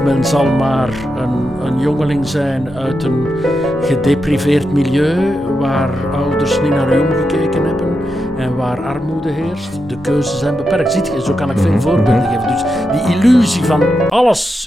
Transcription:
Already playing: F#2 C#3 E3 A3 C#4 A4 B4 C#5
0.15 E3
0.25 C#5
0.39 D5
0.44 D2
0.74 A2
1.03 D3
1.33 F#3
1.65 A3
1.95 D3
2.25 G2
2.57 D3
2.85 E3 A4
3.05 G4
3.25 A4
3.44 E4 B4
3.64 C#5
3.74 B3
3.83 B4
4.03 F#2 A4
4.32 C#3
4.62 F#3
5.17 C#4
5.47 A3
5.74 F#2
6.03 C#3
6.31 A3 A4
6.51 B4
6.72 C#5
6.91 E4 B4
7.11 A4
7.22 C#4
7.33 G4
7.54 C#2 A4
7.85 C#3
8.16 A3
8.78 E4
9.11 C#4
9.41 G2
9.72 D3
10.05 B3 B4
10.27 C#5
10.45 D5
10.66 G4 D5
10.85 E5
10.96 E4
11.11 C#5
11.26 F#2
11.58 C#3
11.87 F#3 D5
12.06 F#5
12.25 G5
12.44 C#4 F#5
12.65 D5
12.75 A3
12.89 E5
13.05 F#2
13.34 C#3
13.62 E3 A4
13.81 B4
14.00 C#5

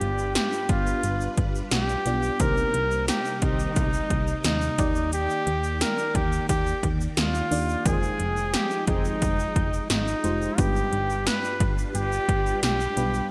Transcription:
Already playing: G2 G3 B3 D4 F4 G4 B4 D5
0.01 G1, closed hi-hat
0.18 shaker
0.35 G4, snare, closed hi-hat, tambourine, shaker
0.53 shaker
0.69 G1 F4, kick, closed hi-hat
0.87 shaker
1.03 G1, closed hi-hat, shaker
1.21 shaker
1.37 G1, kick, closed hi-hat
1.55 shaker
1.71 B1 G4, snare, closed hi-hat, tambourine, shaker
1.89 shaker
2.05 B1 B3 D4 F4 G4 D5, closed hi-hat, shaker
2.23 shaker
2.40 C2 C3 D#3 A#3 C4 D#4 G4 A#4 C5, kick, closed hi-hat, shaker
2.57 shaker
2.74 C2, closed hi-hat
2.91 shaker
3.08 G4, snare, closed hi-hat, tambourine, shaker
3.25 shaker
3.42 C2 D#3 C4 D#4 G4, kick, closed hi-hat
3.59 shaker
3.76 C2, kick, closed hi-hat, shaker
3.93 shaker
4.10 C2, kick, closed hi-hat
4.27 shaker
4.44 D#2 D#4, snare, closed hi-hat, tambourine, shaker
4.61 shaker
4.78 D#2 D#3 A#3 D#4 G4 D5 G5, kick, closed hi-hat, shaker
4.95 shaker
5.12 G4, closed hi-hat, shaker
5.30 shaker
5.47 D#2, closed hi-hat
5.64 shaker
5.81 A#4, snare, closed hi-hat, tambourine, shaker
5.98 shaker
6.15 D#2 G4, kick, closed hi-hat
6.32 shaker
6.49 D#2 G4, kick, closed hi-hat, shaker
6.67 shaker
6.83 D#2, kick, closed hi-hat
7.01 shaker
7.17 D#2 F4, snare, closed hi-hat, tambourine, shaker
7.35 shaker
7.51 D#2 A#3 D4 D#4 G4 D5, open hi-hat, shaker
7.69 shaker
7.85 F1 D#3 F3 G#3 C4 D#4 F4 G#4 A#4 G5, kick, closed hi-hat, shaker
7.93 C5
8.03 shaker
8.20 F1, closed hi-hat
8.37 shaker
8.54 G4, snare, closed hi-hat, tambourine, shaker
8.71 shaker
8.87 F1 D#3 C4 D#4 G#4, kick, closed hi-hat
9.05 shaker
9.22 F1, kick, closed hi-hat, shaker
9.39 shaker
9.56 F1, kick, closed hi-hat
9.74 shaker
9.90 G#1 D#4, snare, closed hi-hat, tambourine, shaker
10.08 shaker
10.24 F1 G#3 D#4 F4 G4 C5, closed hi-hat, shaker
10.42 shaker
10.58 G1 G2 G3 B3 D4 F4 G4 B4, kick, closed hi-hat, shaker
10.76 shaker
10.92 G1, closed hi-hat
11.10 shaker
11.27 B4, snare, closed hi-hat, tambourine, shaker
11.44 shaker
11.60 G1, kick, closed hi-hat
11.78 shaker
11.95 G1 G4, closed hi-hat, shaker
12.12 shaker
12.29 G1, kick, closed hi-hat
12.46 shaker
12.63 B1 G4, snare, closed hi-hat, tambourine, shaker
12.80 shaker
12.96 B1 G3 B3 D4 F4 B4, closed hi-hat, shaker
13.14 shaker

